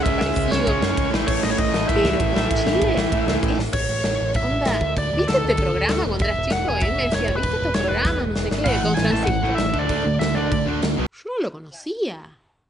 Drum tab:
CC |--------|x-------|--------|x-x-x-x-|
RD |x-x-x-x-|--x-x-x-|x-x-x-x-|--------|
SD |-o-o-o-o|-o-o-o-o|-o-o-o-o|--o---o-|
BD |o-o-o-o-|o-o-o-o-|o-o-o-o-|o---o--o|

CC |x-x-x-x-|x-x-x-x-|x-x-----|x-x-x-x-|
RD |--------|--------|--------|--------|
SD |--o---o-|--o---o-|--o-o-oo|--o---o-|
BD |o---o---|o---o--o|o---o---|o---o--o|

CC |x-x-x-x-|
RD |--------|
SD |--o---o-|
BD |o---o---|